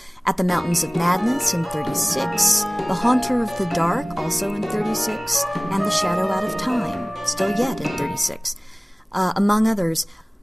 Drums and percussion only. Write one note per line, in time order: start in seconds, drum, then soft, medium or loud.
0.49 high bongo medium
0.49 high conga soft
0.71 high bongo soft
0.71 high conga soft
0.71 claves medium
0.94 high bongo medium
0.94 high conga medium
1.18 high bongo soft
1.18 high conga soft
1.40 high bongo medium
1.40 high conga soft
1.40 claves medium
1.64 high conga soft
1.87 high bongo medium
1.87 low bongo medium
1.87 high conga medium
2.10 high bongo soft
2.10 high conga medium
2.32 high bongo medium
2.32 high conga soft
2.32 claves medium
2.56 high conga soft
2.79 high bongo medium
2.79 high conga medium
3.02 high bongo soft
3.02 claves medium
3.25 high bongo medium
3.25 high conga soft
3.48 high bongo soft
3.48 high conga soft
3.70 high bongo medium
3.70 low bongo medium
3.70 high conga soft
3.70 claves medium
3.94 high bongo soft
3.94 high conga medium
4.17 high bongo medium
4.17 high conga soft
4.40 high bongo soft
4.40 high conga soft
4.40 claves medium
4.63 high bongo medium
4.63 high conga medium
4.86 high bongo soft
4.86 high conga soft
5.09 high bongo medium
5.09 high conga soft
5.09 claves medium
5.32 high conga soft
5.55 high bongo medium
5.55 low bongo medium
5.55 high conga medium
5.78 high bongo soft
5.78 high conga medium
6.01 high bongo medium
6.01 high conga soft
6.01 claves medium
6.24 high conga soft
6.47 high bongo medium
6.47 high conga medium
6.70 high bongo soft
6.70 claves medium
6.93 high bongo medium
6.93 high conga soft
7.16 high bongo soft
7.16 high conga soft
7.39 high bongo medium
7.39 low bongo medium
7.39 high conga soft
7.39 claves medium
7.62 high bongo medium
7.62 high conga medium
7.85 low bongo loud
7.85 low conga loud
7.85 claves loud